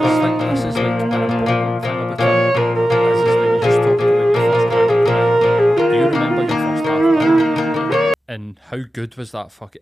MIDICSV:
0, 0, Header, 1, 3, 480
1, 0, Start_track
1, 0, Tempo, 716846
1, 27, Time_signature, 4, 2, 24, 8
1, 5449, End_track
2, 0, Start_track
2, 0, Title_t, "Horsehead fiddle"
2, 0, Program_c, 0, 110
2, 0, Note_on_c, 0, 63, 109
2, 342, Note_on_c, 0, 61, 44
2, 352, Note_off_c, 0, 63, 0
2, 395, Note_on_c, 0, 58, 78
2, 405, Note_off_c, 0, 61, 0
2, 1357, Note_off_c, 0, 58, 0
2, 1477, Note_on_c, 0, 73, 95
2, 1723, Note_on_c, 0, 70, 86
2, 1733, Note_off_c, 0, 73, 0
2, 1837, Note_off_c, 0, 70, 0
2, 1846, Note_on_c, 0, 70, 97
2, 2443, Note_on_c, 0, 68, 89
2, 2453, Note_off_c, 0, 70, 0
2, 2673, Note_off_c, 0, 68, 0
2, 2677, Note_on_c, 0, 68, 82
2, 2916, Note_on_c, 0, 70, 94
2, 2926, Note_off_c, 0, 68, 0
2, 3149, Note_off_c, 0, 70, 0
2, 3153, Note_on_c, 0, 70, 100
2, 3269, Note_on_c, 0, 68, 90
2, 3279, Note_off_c, 0, 70, 0
2, 3388, Note_on_c, 0, 70, 98
2, 3398, Note_off_c, 0, 68, 0
2, 3740, Note_on_c, 0, 68, 91
2, 3750, Note_off_c, 0, 70, 0
2, 3862, Note_on_c, 0, 65, 91
2, 3872, Note_off_c, 0, 68, 0
2, 4104, Note_on_c, 0, 63, 83
2, 4114, Note_off_c, 0, 65, 0
2, 4221, Note_on_c, 0, 65, 95
2, 4231, Note_off_c, 0, 63, 0
2, 4340, Note_on_c, 0, 63, 102
2, 4350, Note_off_c, 0, 65, 0
2, 4682, Note_off_c, 0, 63, 0
2, 4682, Note_on_c, 0, 64, 102
2, 4776, Note_off_c, 0, 64, 0
2, 4776, Note_on_c, 0, 63, 102
2, 4876, Note_off_c, 0, 63, 0
2, 4876, Note_on_c, 0, 64, 102
2, 4963, Note_off_c, 0, 64, 0
2, 4963, Note_on_c, 0, 63, 102
2, 5298, Note_on_c, 0, 73, 98
2, 5308, Note_off_c, 0, 63, 0
2, 5449, Note_off_c, 0, 73, 0
2, 5449, End_track
3, 0, Start_track
3, 0, Title_t, "Lute"
3, 0, Program_c, 1, 24
3, 19, Note_on_c, 1, 46, 71
3, 31, Note_on_c, 1, 53, 86
3, 119, Note_off_c, 1, 46, 0
3, 125, Note_off_c, 1, 53, 0
3, 135, Note_on_c, 1, 46, 56
3, 149, Note_on_c, 1, 53, 64
3, 237, Note_off_c, 1, 46, 0
3, 244, Note_off_c, 1, 53, 0
3, 262, Note_on_c, 1, 46, 66
3, 273, Note_on_c, 1, 53, 76
3, 457, Note_off_c, 1, 46, 0
3, 462, Note_off_c, 1, 53, 0
3, 503, Note_on_c, 1, 46, 90
3, 513, Note_on_c, 1, 53, 98
3, 698, Note_off_c, 1, 46, 0
3, 703, Note_off_c, 1, 53, 0
3, 743, Note_on_c, 1, 46, 63
3, 754, Note_on_c, 1, 53, 67
3, 842, Note_off_c, 1, 46, 0
3, 848, Note_off_c, 1, 53, 0
3, 862, Note_on_c, 1, 46, 57
3, 877, Note_on_c, 1, 53, 69
3, 962, Note_off_c, 1, 46, 0
3, 969, Note_off_c, 1, 53, 0
3, 979, Note_on_c, 1, 46, 93
3, 993, Note_on_c, 1, 53, 96
3, 1176, Note_off_c, 1, 46, 0
3, 1183, Note_off_c, 1, 53, 0
3, 1223, Note_on_c, 1, 46, 75
3, 1237, Note_on_c, 1, 53, 86
3, 1419, Note_off_c, 1, 46, 0
3, 1425, Note_off_c, 1, 53, 0
3, 1463, Note_on_c, 1, 46, 85
3, 1477, Note_on_c, 1, 53, 105
3, 1658, Note_off_c, 1, 46, 0
3, 1665, Note_off_c, 1, 53, 0
3, 1705, Note_on_c, 1, 46, 81
3, 1718, Note_on_c, 1, 53, 82
3, 1900, Note_off_c, 1, 46, 0
3, 1906, Note_off_c, 1, 53, 0
3, 1942, Note_on_c, 1, 46, 86
3, 1955, Note_on_c, 1, 53, 96
3, 2138, Note_off_c, 1, 46, 0
3, 2144, Note_off_c, 1, 53, 0
3, 2180, Note_on_c, 1, 46, 73
3, 2194, Note_on_c, 1, 53, 83
3, 2377, Note_off_c, 1, 46, 0
3, 2384, Note_off_c, 1, 53, 0
3, 2423, Note_on_c, 1, 46, 94
3, 2437, Note_on_c, 1, 53, 107
3, 2619, Note_off_c, 1, 46, 0
3, 2626, Note_off_c, 1, 53, 0
3, 2668, Note_on_c, 1, 46, 65
3, 2682, Note_on_c, 1, 53, 75
3, 2861, Note_off_c, 1, 46, 0
3, 2868, Note_off_c, 1, 53, 0
3, 2907, Note_on_c, 1, 46, 90
3, 2920, Note_on_c, 1, 53, 98
3, 3004, Note_off_c, 1, 46, 0
3, 3011, Note_off_c, 1, 53, 0
3, 3030, Note_on_c, 1, 46, 72
3, 3044, Note_on_c, 1, 53, 81
3, 3126, Note_off_c, 1, 46, 0
3, 3133, Note_off_c, 1, 53, 0
3, 3150, Note_on_c, 1, 46, 70
3, 3163, Note_on_c, 1, 53, 80
3, 3245, Note_off_c, 1, 46, 0
3, 3252, Note_off_c, 1, 53, 0
3, 3270, Note_on_c, 1, 46, 65
3, 3281, Note_on_c, 1, 53, 66
3, 3365, Note_off_c, 1, 46, 0
3, 3371, Note_off_c, 1, 53, 0
3, 3385, Note_on_c, 1, 46, 91
3, 3398, Note_on_c, 1, 53, 100
3, 3579, Note_off_c, 1, 46, 0
3, 3586, Note_off_c, 1, 53, 0
3, 3624, Note_on_c, 1, 46, 82
3, 3639, Note_on_c, 1, 53, 83
3, 3818, Note_off_c, 1, 46, 0
3, 3826, Note_off_c, 1, 53, 0
3, 3867, Note_on_c, 1, 51, 84
3, 3880, Note_on_c, 1, 58, 88
3, 4059, Note_off_c, 1, 51, 0
3, 4066, Note_off_c, 1, 58, 0
3, 4103, Note_on_c, 1, 51, 83
3, 4117, Note_on_c, 1, 58, 92
3, 4297, Note_off_c, 1, 51, 0
3, 4304, Note_off_c, 1, 58, 0
3, 4347, Note_on_c, 1, 51, 98
3, 4359, Note_on_c, 1, 58, 111
3, 4539, Note_off_c, 1, 51, 0
3, 4545, Note_off_c, 1, 58, 0
3, 4582, Note_on_c, 1, 51, 70
3, 4596, Note_on_c, 1, 58, 79
3, 4776, Note_off_c, 1, 51, 0
3, 4783, Note_off_c, 1, 58, 0
3, 4822, Note_on_c, 1, 51, 96
3, 4834, Note_on_c, 1, 58, 95
3, 4920, Note_off_c, 1, 51, 0
3, 4926, Note_off_c, 1, 58, 0
3, 4942, Note_on_c, 1, 51, 79
3, 4955, Note_on_c, 1, 58, 91
3, 5040, Note_off_c, 1, 51, 0
3, 5046, Note_off_c, 1, 58, 0
3, 5062, Note_on_c, 1, 51, 86
3, 5076, Note_on_c, 1, 58, 106
3, 5160, Note_off_c, 1, 51, 0
3, 5167, Note_off_c, 1, 58, 0
3, 5184, Note_on_c, 1, 51, 64
3, 5197, Note_on_c, 1, 58, 75
3, 5280, Note_off_c, 1, 51, 0
3, 5287, Note_off_c, 1, 58, 0
3, 5302, Note_on_c, 1, 51, 88
3, 5315, Note_on_c, 1, 58, 91
3, 5449, Note_off_c, 1, 51, 0
3, 5449, Note_off_c, 1, 58, 0
3, 5449, End_track
0, 0, End_of_file